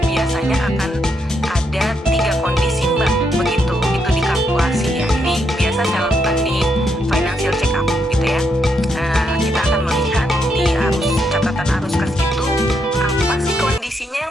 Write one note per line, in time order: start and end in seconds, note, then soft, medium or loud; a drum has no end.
0.02 0.34 C2 loud
0.02 0.79 C3 medium
0.02 0.54 C4 medium
0.02 0.39 E4 medium
0.02 kick medium
0.02 shekere loud
0.17 cross-stick medium
0.17 low agogo medium
0.17 shekere soft
0.29 1.02 B3 medium
0.29 closed hi-hat medium
0.29 shekere medium
0.42 0.83 C2 medium
0.42 0.54 C4 medium
0.42 shekere soft
0.54 0.68 B3 medium
0.54 1.03 C4 medium
0.54 kick medium
0.54 cross-stick medium
0.54 low agogo medium
0.54 shekere loud
0.67 0.75 G3 medium
0.67 high conga medium
0.79 1.03 E3 medium
0.79 1.06 E4 medium
0.79 closed hi-hat medium
0.79 low conga medium
0.79 shekere medium
0.93 1.03 C#2 medium
0.93 shekere soft
1.04 1.45 D2 loud
1.04 2.07 D3 medium
1.04 kick loud
1.04 cross-stick medium
1.04 low agogo medium
1.04 shekere medium
1.08 muted steel-string acoustic guitar stroke medium
1.19 shekere soft
1.30 2.05 C4 medium
1.30 closed hi-hat medium
1.30 high conga medium
1.30 shekere medium
1.43 cross-stick medium
1.43 low agogo medium
1.43 shekere soft
1.55 1.96 D2 medium
1.55 1.82 F4 medium
1.55 kick medium
1.55 shekere loud
1.80 2.04 A3 medium
1.80 2.05 F4 medium
1.80 cross-stick medium
1.80 closed hi-hat medium
1.80 low conga medium
1.80 low agogo medium
1.80 shekere medium
1.96 shekere soft
2.06 2.37 C2 medium
2.06 2.82 C3 medium
2.06 2.82 E4 medium
2.06 2.42 E5 medium
2.06 kick medium
2.06 shekere loud
2.19 cross-stick medium
2.19 low agogo medium
2.19 shekere soft
2.31 3.05 B3 medium
2.31 closed hi-hat medium
2.31 shekere medium
2.45 2.86 C2 medium
2.45 2.57 C5 medium
2.57 3.05 C4 medium
2.57 2.71 B4 medium
2.57 kick medium
2.57 cross-stick medium
2.57 low agogo medium
2.57 shekere medium
2.71 2.82 A4 medium
2.81 3.05 E3 medium
2.81 3.08 E4 medium
2.81 2.96 B4 loud
2.81 closed hi-hat soft
2.81 low conga medium
2.81 shekere medium
2.96 3.06 C2 medium
2.96 3.08 A4 medium
2.96 shekere soft
3.07 3.48 G1 medium
3.07 4.06 G2 medium
3.07 4.07 F4 medium
3.07 3.21 B4 medium
3.07 kick loud
3.07 cross-stick medium
3.07 high conga medium
3.07 low agogo medium
3.07 shekere medium
3.21 3.33 D4 medium
3.32 4.06 B3 medium
3.32 3.46 F4 medium
3.32 closed hi-hat medium
3.32 high conga medium
3.32 low conga medium
3.32 shekere medium
3.46 3.59 A4 medium
3.46 cross-stick medium
3.46 low agogo medium
3.46 shekere soft
3.58 3.98 B1 medium
3.58 3.82 A2 medium
3.58 3.72 B4 loud
3.58 kick medium
3.58 low conga medium
3.58 shekere medium
3.72 3.83 A4 medium
3.72 shekere soft
3.82 4.07 B2 medium
3.82 3.97 G4 medium
3.82 cross-stick medium
3.82 closed hi-hat medium
3.82 low conga medium
3.82 low agogo medium
3.82 shekere medium
3.98 4.09 F#4 medium
3.98 shekere soft
4.08 4.40 C2 loud
4.08 4.60 C4 medium
4.08 4.22 E4 medium
4.08 muted steel-string acoustic guitar stroke medium
4.08 kick loud
4.08 shekere medium
4.23 4.34 G4 medium
4.23 cross-stick medium
4.23 low agogo medium
4.23 shekere soft
4.34 5.07 B3 medium
4.34 4.48 A4 loud
4.34 closed hi-hat medium
4.34 shekere medium
4.47 4.88 C2 medium
4.47 4.60 F4 medium
4.47 shekere soft
4.59 4.73 C4 medium
4.59 kick medium
4.59 cross-stick medium
4.59 low agogo medium
4.59 shekere medium
4.74 4.85 G3 medium
4.74 high conga medium
4.84 5.07 E3 medium
4.84 5.00 B3 medium
4.84 5.10 E4 medium
4.84 closed hi-hat medium
4.84 low conga medium
4.84 shekere medium
4.99 5.08 A1 medium
4.99 5.11 D4 medium
4.99 shekere soft
5.08 5.50 D2 loud
5.08 6.11 D3 medium
5.08 5.84 A3 medium
5.08 5.35 C4 medium
5.08 5.24 C4 medium
5.08 5.58 F4 medium
5.08 kick medium
5.08 cross-stick medium
5.08 low agogo medium
5.08 shekere medium
5.25 5.31 F4 medium
5.25 shekere soft
5.35 6.09 C4 medium
5.35 closed hi-hat medium
5.35 high conga medium
5.35 shekere medium
5.49 cross-stick medium
5.49 low agogo medium
5.49 shekere soft
5.60 6.01 G2 medium
5.60 5.85 F4 medium
5.60 5.74 A4 medium
5.60 kick medium
5.60 shekere loud
5.74 5.84 B4 medium
5.84 6.09 A3 medium
5.84 6.09 F4 medium
5.84 5.99 C5 loud
5.84 cross-stick medium
5.84 closed hi-hat medium
5.84 low conga medium
5.84 low agogo medium
5.84 shekere medium
5.99 6.10 D5 medium
5.99 shekere soft
6.11 6.42 C2 medium
6.11 6.61 C3 medium
6.11 7.10 E3 medium
6.11 6.37 B3 medium
6.11 7.11 C4 medium
6.11 7.14 E4 medium
6.11 6.48 E5 medium
6.11 kick medium
6.11 shekere medium
6.24 cross-stick medium
6.24 low agogo medium
6.24 shekere soft
6.37 7.11 B3 medium
6.37 closed hi-hat medium
6.37 shekere medium
6.49 6.90 C2 medium
6.49 6.60 C5 medium
6.60 6.86 B2 medium
6.60 6.98 B4 medium
6.60 kick medium
6.60 cross-stick medium
6.60 low agogo medium
6.60 shekere medium
6.76 high conga medium
6.86 7.12 A2 medium
6.86 closed hi-hat soft
6.86 low conga medium
6.86 shekere medium
7.00 7.10 C2 medium
7.00 muted clean electric guitar stroke medium
7.00 shekere soft
7.12 7.53 G1 loud
7.12 8.11 G2 medium
7.12 8.14 D3 medium
7.12 7.38 B3 medium
7.12 8.12 D4 medium
7.12 7.26 F4 medium
7.12 kick medium
7.12 cross-stick medium
7.12 low agogo medium
7.12 shekere medium
7.26 7.37 F#4 medium
7.26 shekere soft
7.39 8.12 B3 medium
7.39 7.51 G4 medium
7.39 closed hi-hat medium
7.39 shekere medium
7.51 7.63 A4 medium
7.51 cross-stick medium
7.51 low agogo medium
7.51 shekere soft
7.63 8.03 G1 loud
7.63 7.87 A2 medium
7.63 8.60 B4 medium
7.63 kick medium
7.63 shekere loud
7.87 8.13 B2 medium
7.87 cross-stick medium
7.87 closed hi-hat medium
7.87 low conga medium
7.87 low agogo medium
7.87 shekere medium
8.03 shekere soft
8.13 8.45 C2 loud
8.13 8.63 C3 medium
8.13 9.13 E3 medium
8.13 8.39 B3 medium
8.13 9.13 C4 medium
8.13 kick medium
8.13 shekere loud
8.18 9.14 E4 medium
8.27 cross-stick medium
8.27 low agogo medium
8.39 9.13 B3 medium
8.39 closed hi-hat medium
8.39 shekere medium
8.51 8.92 C2 medium
8.51 shekere soft
8.63 8.89 B2 medium
8.63 kick medium
8.63 cross-stick medium
8.63 low agogo medium
8.63 shekere loud
8.78 high conga medium
8.89 9.15 C3 medium
8.89 closed hi-hat medium
8.89 low conga medium
8.89 shekere medium
9.01 9.11 C#2 medium
9.01 shekere soft
9.13 9.56 D2 loud
9.13 9.65 D3 medium
9.13 10.13 F4 medium
9.13 kick medium
9.13 cross-stick medium
9.13 low agogo medium
9.13 shekere medium
9.28 9.40 E4 medium
9.28 shekere soft
9.39 10.15 C4 medium
9.39 9.54 A4 medium
9.39 closed hi-hat medium
9.39 high conga medium
9.39 shekere medium
9.51 9.65 C5 medium
9.51 low agogo medium
9.51 shekere soft
9.55 cross-stick medium
9.64 10.06 D2 loud
9.64 9.91 E3 medium
9.64 9.79 D5 loud
9.64 kick medium
9.64 shekere loud
9.80 muted clean electric guitar stroke medium
9.88 10.04 B4 medium
9.88 cross-stick medium
9.88 closed hi-hat medium
9.88 low conga medium
9.88 low agogo medium
9.88 shekere medium
9.93 10.17 D3 medium
10.03 10.17 A4 medium
10.03 shekere soft
10.14 10.47 C2 loud
10.14 10.66 C3 medium
10.14 11.18 E4 medium
10.14 10.30 B4 loud
10.14 kick medium
10.14 shekere medium
10.30 10.42 C5 medium
10.30 cross-stick medium
10.30 low agogo medium
10.30 shekere soft
10.41 11.15 B3 medium
10.41 10.50 B4 loud
10.41 closed hi-hat medium
10.41 shekere medium
10.50 10.58 A4 medium
10.54 10.95 C2 medium
10.54 shekere soft
10.59 10.68 F4 medium
10.66 10.92 B2 medium
10.66 10.81 E4 medium
10.66 kick medium
10.66 cross-stick medium
10.66 low agogo medium
10.66 shekere loud
10.80 10.92 G4 medium
10.80 high conga medium
10.80 shekere soft
10.91 11.19 A2 medium
10.91 muted clean electric guitar stroke loud
10.91 closed hi-hat soft
10.91 low conga medium
10.91 shekere medium
11.02 11.15 C2 medium
11.02 11.09 D5 medium
11.10 11.18 C5 medium
11.17 11.58 G1 loud
11.17 12.17 G2 medium
11.17 12.20 D3 medium
11.17 11.43 B3 medium
11.17 12.18 D4 medium
11.17 11.31 B4 medium
11.17 muted steel-string acoustic guitar stroke medium
11.17 kick loud
11.17 snare medium
11.17 low agogo medium
11.17 shekere medium
11.31 11.38 D5 medium
11.42 12.17 B3 medium
11.42 high tom medium
11.42 high conga medium
11.42 shekere medium
11.56 low agogo medium
11.66 12.08 G2 loud
11.66 11.94 A2 medium
11.66 kick medium
11.66 mid tom medium
11.66 low conga medium
11.66 shekere loud
11.81 mid tom medium
11.81 shekere soft
11.91 12.19 B2 medium
11.91 floor tom medium
11.91 low conga medium
11.91 low agogo medium
11.91 shekere medium
12.06 floor tom medium
12.06 shekere soft
12.16 12.79 C2 loud
12.16 12.31 C4 medium
12.16 12.30 E4 medium
12.16 12.43 B4 medium
12.16 kick medium
12.16 closed hi-hat soft
12.16 shekere medium
12.20 12.96 C3 medium
12.20 12.95 E3 medium
12.20 13.19 B3 medium
12.20 12.45 C4 medium
12.32 cross-stick medium
12.41 12.92 E4 medium
12.41 12.91 G4 loud
12.41 closed hi-hat soft
12.41 shekere medium
12.46 13.19 C4 medium
12.46 12.69 G4 medium
12.57 closed hi-hat medium
12.57 high conga medium
12.67 13.21 E4 medium
12.67 muted clean electric guitar stroke medium
12.67 kick medium
12.67 cross-stick medium
12.67 closed hi-hat soft
12.67 shekere medium
12.84 13.08 B4 medium
12.92 13.15 C2 medium
12.92 13.21 G4 medium
12.92 13.20 B4 loud
12.92 closed hi-hat soft
12.92 shekere medium
12.96 13.18 E3 medium
12.96 low conga medium
13.09 13.20 G4 medium
13.09 closed hi-hat medium
13.18 13.52 D2 loud
13.18 13.44 F4 medium
13.18 13.33 A4 loud
13.18 kick medium
13.18 cross-stick medium
13.18 closed hi-hat medium
13.18 shekere medium
13.22 13.72 D3 medium
13.22 13.78 A3 medium
13.22 13.78 C4 medium
13.22 13.33 F4 medium
13.22 13.47 F4 medium
13.45 13.78 F4 medium
13.45 13.70 G4 medium
13.45 13.78 A4 loud
13.45 muted steel-string acoustic guitar stroke medium
13.45 closed hi-hat medium
13.45 shekere medium
13.58 13.78 A1 medium
13.58 cross-stick medium
13.58 closed hi-hat medium
13.58 high conga medium
13.69 13.78 A4 medium
13.69 kick medium
13.69 closed hi-hat soft
13.69 shekere medium
13.74 13.78 E3 medium